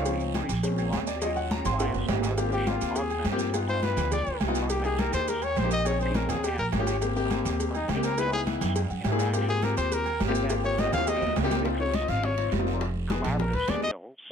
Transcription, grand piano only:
\new Staff \with { instrumentName = "Grand piano" } { \time 4/4 \key aes \mixolydian \tempo 4 = 207 << { <f' c'' des'' f''>4 r2 r8 d''8 | ees''8 ges''8 bes''8 c'''4. r4 | \key aes \major r1 | r1 |
r1 | r1 | r1 | r2 r8 ges''8 fes''8 aes''8 |
r1 | r1 | \key des \major r1 | r1 | } \\ { <f c' ees'>4. r8 <aes c' des'>4. r8 | <ges des' f'>4. r8 <bes c' ges'>8 r4. | <bes c' f' g'>16 r16 <bes c' f' g'>16 r16 <bes c' f' g'>4. r8. <bes c' f' g'>8 r16 | <b ees' f'>16 r16 <b ees' f'>16 r16 <b ees' f'>4. r8. <b ees' f'>8 r16 |
<bes ees' g'>16 r16 <bes ees' g'>16 r16 <bes ees' g'>4. r8. <bes ees' g'>8 r16 | <c' des' ees' aes'>16 r16 <c' des' ees' aes'>16 r16 <c' des' ees' aes'>4 r4 r16 <des' f' g'>8 r16 | <bes c' g'>16 r16 <bes c' g'>16 r16 <bes c'>4. r8. <bes c' g'>8 r16 | <ces' ees' fes'>16 r16 <ces' ees' fes'>16 r16 <ces' ees' fes'>4 r4 r16 <bes fes' aes'>8 r16 |
<bes c' f' g'>16 r16 <bes c' f' g'>16 r16 <bes c' f' g'>4. r8. <bes c' f' g'>8 r16 | <bes c' f' g'>16 r16 <bes c' f' g'>16 r16 <bes c' f' g'>4. r8. <bes c' f' g'>8 r16 | <c' ees' f'>4 r16 <c' ees' f'>8. r8 <c' ees' f'>8 r16 <c' ees' f'>8. | r4 <ces' ees' aes'>8 r16 <ces' ees' aes'>16 r4 <ces' d' aes'>8. r16 | } >> }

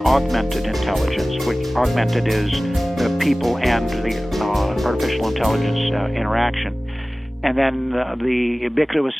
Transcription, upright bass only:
\new Staff \with { instrumentName = "Upright bass" } { \clef bass \time 4/4 \key bes \minor \tempo 4 = 134 f,,4. c,8 c,8 c,4. | bes,,4. f,8 f,8 f,4. | f,,4. c,8 c,8 c,4. | bes,,1~ |
bes,,1 | }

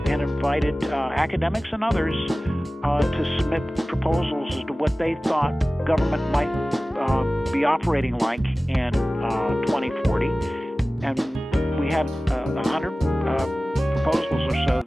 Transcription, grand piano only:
\new Staff \with { instrumentName = "Grand piano" } { \time 4/4 \key bes \dorian \tempo 4 = 81 << { r1 | r2 r8. <c'' a''>16 g''16 <a' f''>16 <g' ees''>16 <ees' c''>16~ | <ees' c''>16 r2. r8. | r1 |
r1 | } \\ { <aes des' f' bes'>8 r16 <aes des' f' bes'>4. r16 <aes des' f' bes'>4~ <aes des' f' bes'>16 r16 | <a ees' f' c''>4~ <a ees' f' c''>16 r16 <a ees' f' a'>4.~ <a ees' f' a'>16 r8. | <aes des' f' bes'>8 r16 <aes des' f' aes'>8 r16 <aes des' f' bes'>4.~ <aes des' f' bes'>16 r8. | <aes des' f' bes'>8 r16 <aes des' f' g'>8 r16 <aes des' f' a' bes'>4.~ <aes des' f' a' bes'>16 r16 <g des' ees' bes'>8~ |
<g des' ees' bes'>8 r16 <g des' ees' bes'>8 r16 <ges g des' ees' bes'>4.~ <ges g des' ees' bes'>16 r8. | } >> }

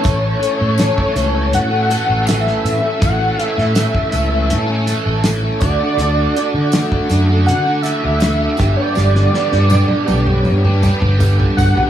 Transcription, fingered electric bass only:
\new Staff \with { instrumentName = "Fingered electric bass" } { \clef bass \time 4/4 \key a \mixolydian \tempo 4 = 81 a,,8 r16 a,8 r16 cis,8 a,8. a,,8. a,16 r16 | a,,8 r16 a,8 r16 cis,8 a,8. a,,8. d,16 r16 | d,8 r16 d8 r16 fis,8 d8. d,8. g,,16 r16 | g,,8 r16 g,8 r16 b,,8 g,8. g,,8. g,,16 r16 | }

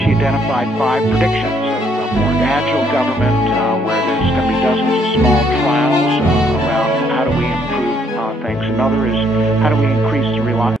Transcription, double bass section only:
\new Staff \with { instrumentName = "Double bass section" } { \clef bass \time 3/4 \key a \major \tempo 4 = 169 a,,4 r2 | a,,4 r2 | gis,,4 r2 | a,,4 r2 |
f,,4 r2 | d,4 r2 | e,,4 r2 | e,,4 r2 |
a,,2.~ | a,,2. | }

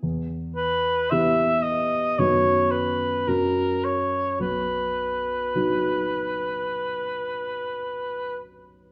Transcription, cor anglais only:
\new Staff \with { instrumentName = "Cor anglais" } { \time 4/4 \key b \major \tempo 4 = 53 r8 b'8 e''8 dis''8 cis''8 b'8 ais'8 cis''8 | b'2.~ b'8 r8 | }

